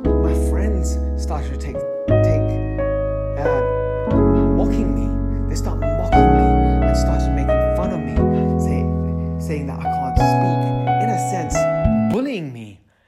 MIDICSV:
0, 0, Header, 1, 4, 480
1, 0, Start_track
1, 0, Key_signature, 4, "major"
1, 0, Tempo, 1011804
1, 19, Time_signature, 4, 2, 24, 8
1, 5758, End_track
2, 0, Start_track
2, 0, Title_t, "Grand piano"
2, 0, Program_c, 0, 0
2, 0, Control_c, 0, 64, 127
2, 18, Note_on_c, 0, 59, 50
2, 21, Note_on_c, 0, 63, 41
2, 23, Note_on_c, 0, 64, 41
2, 25, Note_on_c, 0, 68, 55
2, 26, Control_c, 0, 64, 0
2, 119, Control_c, 0, 64, 127
2, 828, Note_on_c, 0, 73, 57
2, 977, Note_off_c, 0, 63, 0
2, 983, Note_off_c, 0, 73, 0
2, 984, Note_on_c, 0, 63, 45
2, 996, Note_on_c, 0, 66, 46
2, 1000, Note_on_c, 0, 75, 77
2, 1296, Note_off_c, 0, 75, 0
2, 1321, Note_on_c, 0, 73, 73
2, 1616, Note_off_c, 0, 73, 0
2, 1638, Note_on_c, 0, 71, 78
2, 1894, Note_off_c, 0, 71, 0
2, 1930, Note_on_c, 0, 57, 56
2, 1947, Note_on_c, 0, 61, 55
2, 1948, Note_off_c, 0, 59, 0
2, 1948, Note_off_c, 0, 63, 0
2, 1951, Note_off_c, 0, 64, 0
2, 1952, Note_off_c, 0, 68, 0
2, 1953, Note_off_c, 0, 66, 0
2, 1955, Control_c, 0, 64, 0
2, 1962, Note_on_c, 0, 64, 56
2, 1981, Note_on_c, 0, 68, 64
2, 2052, Control_c, 0, 64, 127
2, 2762, Note_on_c, 0, 76, 68
2, 2900, Note_off_c, 0, 57, 0
2, 2905, Note_on_c, 0, 78, 98
2, 2908, Note_off_c, 0, 61, 0
2, 2911, Note_off_c, 0, 76, 0
2, 2913, Note_off_c, 0, 68, 0
2, 2914, Control_c, 0, 64, 0
2, 2915, Note_on_c, 0, 61, 54
2, 2916, Note_off_c, 0, 64, 0
2, 2917, Note_on_c, 0, 57, 59
2, 2920, Note_on_c, 0, 68, 67
2, 2921, Note_on_c, 0, 51, 60
2, 2996, Control_c, 0, 64, 127
2, 3209, Note_off_c, 0, 78, 0
2, 3235, Note_on_c, 0, 76, 77
2, 3533, Note_off_c, 0, 76, 0
2, 3551, Note_on_c, 0, 75, 78
2, 3810, Note_off_c, 0, 75, 0
2, 3871, Note_off_c, 0, 61, 0
2, 3872, Note_off_c, 0, 57, 0
2, 3873, Note_off_c, 0, 68, 0
2, 3873, Control_c, 0, 64, 0
2, 3874, Note_off_c, 0, 51, 0
2, 3876, Note_on_c, 0, 59, 48
2, 3877, Note_on_c, 0, 56, 51
2, 3886, Note_on_c, 0, 66, 60
2, 3944, Control_c, 0, 64, 127
2, 4672, Note_on_c, 0, 78, 67
2, 4815, Note_off_c, 0, 59, 0
2, 4822, Note_on_c, 0, 59, 48
2, 4824, Note_off_c, 0, 78, 0
2, 4829, Note_on_c, 0, 61, 46
2, 4835, Note_on_c, 0, 76, 50
2, 4839, Note_on_c, 0, 80, 92
2, 5132, Note_off_c, 0, 80, 0
2, 5157, Note_on_c, 0, 78, 80
2, 5449, Note_off_c, 0, 78, 0
2, 5472, Note_off_c, 0, 76, 0
2, 5479, Note_on_c, 0, 76, 94
2, 5634, Note_off_c, 0, 76, 0
2, 5758, Note_off_c, 0, 56, 0
2, 5758, Note_off_c, 0, 59, 0
2, 5758, Note_off_c, 0, 61, 0
2, 5758, Note_off_c, 0, 66, 0
2, 5758, End_track
3, 0, Start_track
3, 0, Title_t, "Upright bass"
3, 0, Program_c, 1, 32
3, 22, Note_on_c, 1, 37, 69
3, 813, Note_off_c, 1, 37, 0
3, 987, Note_on_c, 1, 32, 78
3, 1930, Note_off_c, 1, 32, 0
3, 1947, Note_on_c, 1, 30, 78
3, 2890, Note_off_c, 1, 30, 0
3, 2905, Note_on_c, 1, 35, 86
3, 3693, Note_off_c, 1, 35, 0
3, 3716, Note_on_c, 1, 39, 69
3, 3858, Note_off_c, 1, 39, 0
3, 3872, Note_on_c, 1, 40, 82
3, 4807, Note_off_c, 1, 40, 0
3, 4821, Note_on_c, 1, 47, 82
3, 5441, Note_off_c, 1, 47, 0
3, 5460, Note_on_c, 1, 51, 62
3, 5609, Note_off_c, 1, 51, 0
3, 5619, Note_on_c, 1, 45, 68
3, 5758, Note_off_c, 1, 45, 0
3, 5758, End_track
4, 0, Start_track
4, 0, Title_t, "Muted upright bass strokes"
4, 829, Note_on_c, 9, 29, 38
4, 877, Note_off_c, 9, 29, 0
4, 5758, End_track
0, 0, End_of_file